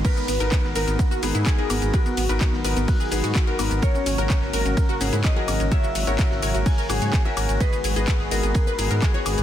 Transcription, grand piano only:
\new Staff \with { instrumentName = "Grand piano" } { \time 4/4 \key gis \minor \tempo 4 = 127 <b dis' ais'>8 r16 <b dis' ais'>8. <b dis' ais'>4 <b dis' gis'>8. <b dis' ais'>8. | <b dis' ais'>8 r16 <b dis' ais'>8. <b dis' ais'>4 <b dis' gis'>8. <b dis' ais'>8. | <cis' fis' ais'>8 r16 <cis' fis' ais'>8. <cis' fis' ais'>4 <cis' fis' gis'>8. <cis' fis' ais'>8. | <fis' ais'>8 r16 <cis' fis' ais'>8. <cis' fis' ais'>4 <cis' fis' gis'>8. <cis' fis' ais'>8. |
<b fis' gis'>8 r16 <b fis' gis'>8. <b fis' gis'>4 <b fis' gis'>8. <b fis' gis'>8. | }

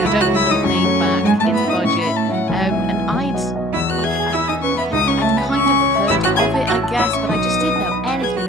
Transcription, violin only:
\new Staff \with { instrumentName = "Violin" } { \time 2/4 \key e \major \tempo 4 = 100 e'''16 fis'''16 e'''16 dis'''16 cis'''4 | gis''16 a''16 b''16 dis'''16 cis'''16 b''16 a''16 fis''16 | gis''4. r8 | e'''16 fis'''16 gis'''8 e'''16 dis'''16 cis'''16 b''16 |
dis'''16 cis'''16 a''16 b''16 cis'''4 | e'''16 fis'''16 gis'''8 fis'''8 e'''16 cis'''16 | dis'''4 r16 e'''16 gis'''16 fis'''16 | }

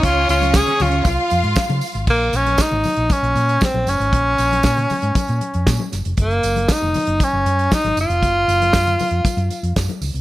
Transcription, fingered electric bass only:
\new Staff \with { instrumentName = "Fingered electric bass" } { \clef bass \time 4/4 \key ges \lydian \tempo 4 = 117 des,8 des,8. r16 des,8 c,16 r16 f,16 aes,16 r16 des16 r16 aes,,16 | bes,,8 bes,,8 r16 aes,,16 r16 bes,,16 r16 bes,,16 bes,8 r16 bes,,16 ges,,16 aes,,16 | bes,,8 bes,,8 bes,8 r16 aes,16 r16 bes,16 r16 f,16 bes,16 r16 ges,,16 f,,16 | ges,,8 ges,,8 r16 f,,16 r16 ges,,16 r16 ges,,16 ges,8 r16 aes,,16 ges,,16 f,,16 |
ges,,8 ges,,8 ges,8 r16 f,16 r16 ges,16 r16 f,16 ges,16 r16 des,16 c,16 | }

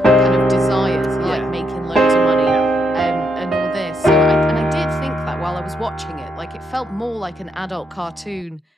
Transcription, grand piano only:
<<
  \new Staff \with { instrumentName = "Grand piano" } { \time 4/4 \key ees \major \tempo 4 = 54 << { r2 r8 g''8 f''8 ees''8 | r1 | } \\ { <c' ees' aes' c''>2 <c' ees' aes' c''>2 | <ees' f' g' bes'>1 | } >> }
  \new Staff \with { instrumentName = "Grand piano" } { \clef bass \time 4/4 \key ees \major <c, c>1 | ees,1 | }
>>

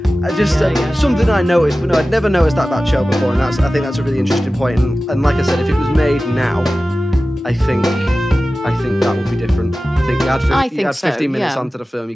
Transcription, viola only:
\new Staff \with { instrumentName = "Viola" } { \time 5/8 \key f \mixolydian \tempo 4 = 127 r8 ees'8 f'8 ees'8. d'16 | c'4 r4. | d'4. ees'8 f'8 | ees'4 r4. |
r4 f'8 g'8 a'8 | f'8 ees'8 f'4. | r4 a'8 bes'8 c''8 | bes'8 a'8 g'4. |
r8 f'8 c''8 bes'4 | }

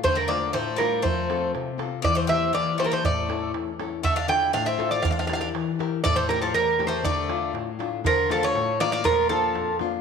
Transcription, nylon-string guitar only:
\new Staff \with { instrumentName = "Nylon-string guitar" } { \time 2/4 \key d \minor \tempo 4 = 120 d8 <a d' f'>8 a,8 <a d' f'>8 | f8 <c' f' a'>8 c8 <c' f' a'>8 | e8 <bes e' g'>8 e8 <bes e' g'>8 | a,8 <cis' e' a'>8 e,8 <cis' e' a'>8 |
d8 <d' f' a'>8 a,8 <d' f' a'>8 | e8 <e' g' bes'>8 e8 <e' g' bes'>8 | a,8 <a cis' g'>8 e,8 <a cis' g'>8 | d8 <a d' f'>8 a,8 <a d' f'>8 |
d8 <a d' f'>8 a,8 <a d' f'>8 | bes,8 <bes d' f'>8 f,8 <bes d' f'>8 | }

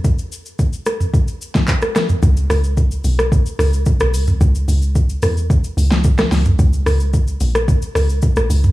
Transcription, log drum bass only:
\new Staff \with { instrumentName = "Log drum bass" } { \clef bass \time 4/4 \key cis \dorian \tempo 4 = 110 r1 | cis,8 cis,4 b,,8. r16 cis,8 r16 b,,16 cis,8 | cis,8 cis,4 e,8. r16 cis,4 cis,8 | cis,8 cis,4 ais,,8. r16 cis,8 r16 ais,,16 cis,8 | }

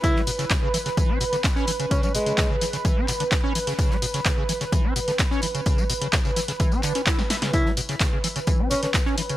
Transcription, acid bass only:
\new Staff \with { instrumentName = "Acid bass" } { \clef bass \time 4/4 \key cis \phrygian \tempo 4 = 128 cis16 gis16 b,16 cis16 cis16 cis16 e16 cis16 e16 cis'16 b,16 d16 cis'16 cis'16 e16 cis16 | cis16 gis16 b,16 cis16 cis16 cis16 e16 cis16 e16 cis'16 b,16 d16 cis'16 cis'16 e16 cis16 | cis16 gis16 b,16 cis16 cis16 cis16 e16 cis16 e16 cis'16 b,16 d16 cis'16 cis'16 e16 cis16 | cis16 gis16 b,16 cis16 cis16 cis16 e16 cis16 e16 cis'16 d16 cis'16 e'16 cis16 e'16 cis16 |
cis16 gis16 b,16 cis16 cis16 cis16 e16 cis16 e16 cis'16 b,16 d16 cis'16 cis'16 e16 cis16 | }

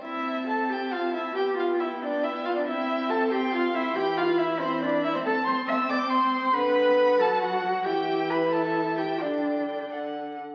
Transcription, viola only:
\new Staff \with { instrumentName = "Viola" } { \clef bass \time 6/8 \key c \major \tempo 4. = 92 c'2. | b2. | c'2. | e2. |
\key d \mixolydian c'2. | d4. fis4. | e2. | d4. d4 r8 | }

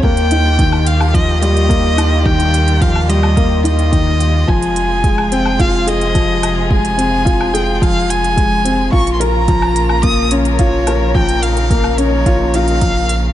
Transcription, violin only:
\new Staff \with { instrumentName = "Violin" } { \time 4/4 \key f \minor \tempo 4 = 108 g''4. f''8 ees''8 ees''4. | g''4 f''8 ees''4 ees''4. | aes''4. g''8 f''8 ees''4. | aes''4. g''16. g''32 f''8 aes''4. |
des'''16. c'''32 bes''4. ees'''8 des''4. | g''8 f''4 des''4 f''4. | }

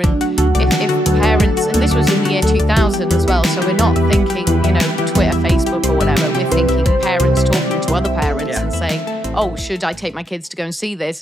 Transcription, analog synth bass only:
\new Staff \with { instrumentName = "Analog synth bass" } { \clef bass \time 4/4 \key d \mixolydian \tempo 4 = 88 r8 d,16 c,16 r8 d,16 d,16 r8 d,16 d,16 r8 d,16 d,16 | r8 e,16 b,,16 r8 e,16 e,16 r8 e,16 e,16 r8 e,16 e,16 | r8 c,16 g,,16 r8 c,16 c,16 r8 c,16 c,16 r8 c,16 c,16 | r8 a,,16 e,16 r8 a,,16 a,,16 r8 a,,16 a,,16 r8 a,,16 a,,16 | }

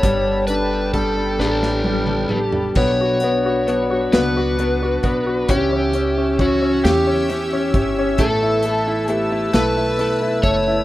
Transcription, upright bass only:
\new Staff \with { instrumentName = "Upright bass" } { \clef bass \time 6/8 \key b \minor \tempo 4. = 44 g,,4. a,,4 a,,8 | b,,4. cis,4 b,,8 | cis,4. e,4 g,,8 | a,,4. b,,4 fis,,8 | }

